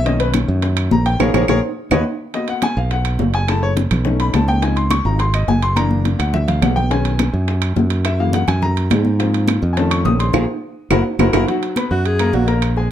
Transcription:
Already playing: fingered electric bass B1
0.05 grand piano D#3 A#3 C#4 D#5, high bongo, high conga, high timbale
0.20 grand piano B4, high bongo, high conga, high timbale
0.34 high bongo, high conga, high timbale, claves
0.48 fingered electric bass F#2, high bongo, high conga
0.62 high bongo, high conga, high timbale
0.77 high conga, high timbale, claves
0.91 fingered electric bass A#1, grand piano A#5, high bongo, low bongo, high conga
1.06 grand piano G5, high bongo, high conga, high timbale
1.20 fingered electric bass A#1, grand piano G#4 A#4 C#5, low bongo, high conga, high timbale, claves
1.34 fingered electric bass A#1, grand piano G#4 A#4 C#5, low bongo, high conga, high timbale, claves
1.48 fingered electric bass A#1, grand piano G#4 A#4 C#5, low bongo, high conga, high timbale, claves
1.91 fingered electric bass D#2, grand piano B4 C#5 D#5, low bongo, high conga, high timbale, claves
2.34 grand piano A#3 B3 F#4 D#5, high bongo, high conga, high timbale
2.48 grand piano F#5, high bongo, high conga, high timbale
2.62 grand piano G#5, high bongo, high conga, high timbale, claves
2.77 fingered electric bass B1, grand piano F5, high bongo, high conga
2.91 grand piano F#5, high bongo, high conga, high timbale
3.05 high conga, high timbale, claves
3.19 fingered electric bass F#1, high bongo, low bongo, high conga, low timbale
3.34 grand piano G#5, high bongo, high conga, high timbale
3.48 grand piano G#3 A3 E4 A5, high bongo, high conga, high timbale, claves
3.63 grand piano C#5, high bongo, high conga
3.77 high bongo, high conga, high timbale
3.91 fingered electric bass B1, high bongo, high conga, low conga, high timbale, claves
4.05 grand piano A3 C#4 D#4, high bongo, high conga, low conga
4.20 grand piano B5, high conga, high timbale
4.34 fingered electric bass C#2, grand piano A5, high bongo, low bongo, high conga, high timbale, claves
4.48 grand piano G5, high bongo, high conga
4.62 grand piano F3 C4 D#4 G#5, high bongo, high conga, high timbale
4.76 grand piano C6, high bongo, high conga, high timbale
4.91 grand piano C#6, high bongo, high conga, high timbale, claves
5.05 fingered electric bass G#1, grand piano F3 C4 D#4 A#5, high bongo, high conga
5.19 grand piano C6, high bongo, high conga, high timbale
5.34 grand piano D#5, high conga, high timbale, claves
5.48 fingered electric bass F#1, grand piano G#5, high bongo, low bongo, high conga
5.62 grand piano C6, high conga, high timbale
5.76 grand piano E3 A#3 D4 A#5, high bongo, high conga, high timbale, claves
5.91 high bongo, high conga
6.05 high bongo, high conga, high timbale
6.19 fingered electric bass D2, grand piano F#5, high bongo, high timbale, claves
6.34 grand piano E5, high bongo, low conga
6.48 grand piano F5, low conga, high timbale
6.62 fingered electric bass B1, grand piano F#5, high bongo, low bongo, low conga, high timbale, low timbale, claves
6.76 grand piano G5, high bongo, low conga
6.90 grand piano D#3 G#3 C#4 G#5, high bongo, high conga, high timbale
7.05 high bongo, high conga, high timbale
7.19 high bongo, high conga, high timbale, claves
7.33 fingered electric bass F#2, high bongo, high conga
7.48 high bongo, high conga, high timbale
7.62 high conga, high timbale, claves
7.76 fingered electric bass F#2, high bongo, low bongo, high conga
7.90 high bongo, high conga, high timbale
8.05 grand piano E5, high bongo, high timbale, claves
8.19 grand piano E3 G#3 A#3 F5, high bongo, high conga
8.33 grand piano F#5, high bongo, high conga, high timbale
8.48 fingered electric bass F#2, grand piano G#5, high bongo, high conga, low conga, high timbale, claves
8.62 grand piano A#5, high bongo, high conga, low conga
8.76 high conga, high timbale
8.90 fingered electric bass G#2, high bongo, low bongo, high conga, high timbale, low timbale, claves
9.05 high bongo, high conga
9.19 grand piano F3 A#3 C4, high bongo, high conga, high timbale
9.34 high bongo, high timbale
9.48 high bongo, high conga, high timbale, claves
9.62 fingered electric bass F2, high bongo, high conga
9.73 grand piano D#3 A3 G#5, high bongo, high conga
9.77 grand piano C#4 A5, high timbale
9.91 grand piano C#6, high conga, high timbale, claves
10.05 fingered electric bass A#1, grand piano D#6, high bongo, low bongo, high conga, low timbale
10.19 grand piano C6, high bongo, high conga, high timbale
10.33 fingered electric bass A#1, grand piano F4 G#4 A#4, low bongo, high conga, high timbale, claves
10.90 fingered electric bass F#1, grand piano E4 F#4 A#4, low bongo, high conga, high timbale, claves
11.19 fingered electric bass F#1, grand piano E4 F#4 A#4, low bongo, high conga, high timbale, claves
11.33 fingered electric bass F#1, grand piano E4 F#4 A#4, low bongo, high conga, high timbale, claves
11.47 grand piano F#3 F#4 F#5, high conga, high timbale
11.62 high conga, high timbale
11.76 grand piano B3 B4 B5, high conga, high timbale, claves
11.91 fingered electric bass F#2, grand piano F#4 F#5 F#6, alto saxophone F#4, high conga
12.05 alto saxophone G#4, high conga, high timbale
12.19 grand piano A#3 A#4 A#5, high conga, high timbale, claves
12.33 fingered electric bass A#1, alto saxophone F#4, high conga, low timbale
12.47 grand piano A#3 A#4 A#5, high conga, high timbale
12.62 high conga, high timbale, claves
12.77 grand piano G#3 G#4 G#5, high conga

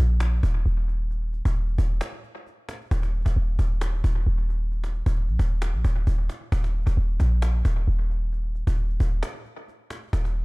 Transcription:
Already playing: 808-style bass A#1
0.20 cajon slap
0.43 808-style bass D#1, cajon bass
0.66 808-style bass D#1, cajon slap
0.89 cajon slap
1.11 cajon slap
1.33 cajon slap
1.45 808-style bass D#1, cajon bass
1.56 cajon slap
1.68 cajon slap
1.78 808-style bass D#1, cajon bass
2.01 cajon slap
2.23 cajon slap
2.46 cajon slap
2.69 cajon slap
2.75 cajon slap
2.81 cajon slap
2.86 cajon slap
2.91 808-style bass D#1, cajon bass
3.03 cajon slap
3.14 cajon slap
3.21 cajon slap
3.26 808-style bass D#1, cajon bass, cajon slap
3.36 808-style bass D#1, cajon slap
3.59 808-style bass D#1, cajon bass
3.81 cajon slap
4.04 808-style bass D#1, cajon bass
4.26 808-style bass D#1, cajon slap
4.50 cajon slap
4.72 cajon slap
4.84 cajon slap
4.94 cajon slap
5.06 808-style bass D#1, cajon bass
5.17 cajon slap
5.29 808-style bass A#1, cajon slap
5.39 808-style bass D#1, cajon bass
5.62 cajon slap
5.74 808-style bass A#1
5.84 808-style bass D#1, cajon bass
6.07 808-style bass D#1, cajon bass
6.29 cajon slap
6.52 808-style bass D#1, cajon bass
6.64 cajon slap
6.75 cajon slap
6.82 cajon slap
6.87 808-style bass D#1, cajon bass, cajon slap
6.97 808-style bass D#1, cajon slap
7.20 808-style bass A#1, cajon bass
7.42 cajon slap
7.65 808-style bass D#1, cajon bass
7.87 808-style bass D#1, cajon slap
8.11 cajon slap
8.33 cajon slap
8.55 cajon slap
8.67 808-style bass D#1, cajon bass
8.78 cajon slap
8.90 cajon slap
9.00 808-style bass D#1, cajon bass
9.23 cajon slap
9.45 cajon slap
9.68 cajon slap
9.90 cajon slap
9.96 cajon slap
10.02 cajon slap
10.08 cajon slap
10.13 808-style bass D#1, cajon bass
10.25 cajon slap

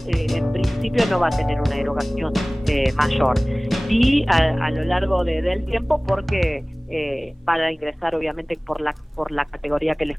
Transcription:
Already playing: reed electric piano B2 B3 D4 A4 C#5
0.13 upright bass G#1, kick, closed hi-hat
0.27 reed electric piano B2 B3 D4 A4, closed hi-hat
0.32 reed electric piano D5
0.64 kick, snare, closed hi-hat
0.98 snare, closed hi-hat
1.17 reed electric piano E5 A5
1.31 upright bass G#1, reed electric piano C#5 F#5, closed hi-hat
1.51 reed electric piano A4 D5
1.63 upright bass A1, reed electric piano A2 A3 B3 G#4, kick, closed hi-hat
1.68 reed electric piano C#5
2.00 closed hi-hat
2.35 snare, closed hi-hat
2.67 kick, closed hi-hat
2.86 upright bass A1, kick, closed hi-hat
3.00 upright bass C#2, reed electric piano A2 A3 B3 G#4, closed hi-hat
3.05 reed electric piano C5
3.11 reed electric piano C#5
3.36 upright bass B1, kick, closed hi-hat
3.71 snare, closed hi-hat
3.91 upright bass A1
4.03 upright bass A1, kick, closed hi-hat
4.28 reed electric piano B2
4.33 reed electric piano B3
4.38 upright bass B1, reed electric piano D4, kick
4.44 reed electric piano A4
4.49 reed electric piano C#5
6.09 mid tom
6.29 floor tom
6.43 kick

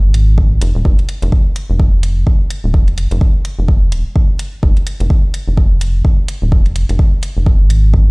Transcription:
0.04 analog synth bass G#1
0.14 closed hi-hat
0.38 kick
0.61 analog synth bass F1, closed hi-hat
0.75 analog synth bass D#1
0.85 analog synth bass F1, kick
0.99 closed hi-hat
1.09 closed hi-hat
1.22 analog synth bass F1, closed hi-hat
1.32 kick
1.56 closed hi-hat
1.70 analog synth bass F1
1.80 kick
2.03 closed hi-hat
2.27 kick
2.50 closed hi-hat
2.64 analog synth bass D#1
2.74 kick
2.88 analog synth bass F1, closed hi-hat
2.98 closed hi-hat
3.11 analog synth bass F1, closed hi-hat
3.21 kick
3.45 closed hi-hat
3.59 analog synth bass F1
3.68 kick
3.92 analog synth bass D#1, closed hi-hat
4.16 kick
4.39 closed hi-hat
4.63 analog synth bass F1, kick
4.77 closed hi-hat
4.87 closed hi-hat
5.00 analog synth bass F1, closed hi-hat
5.10 kick
5.34 closed hi-hat
5.48 analog synth bass F1
5.57 kick
5.81 closed hi-hat
6.05 kick
6.28 closed hi-hat
6.42 analog synth bass D#1
6.52 kick
6.66 analog synth bass F1, closed hi-hat
6.76 closed hi-hat
6.89 analog synth bass F1, closed hi-hat
6.99 kick
7.23 closed hi-hat
7.37 analog synth bass F1
7.46 kick
7.60 analog synth bass G#1
7.70 closed hi-hat
7.94 kick

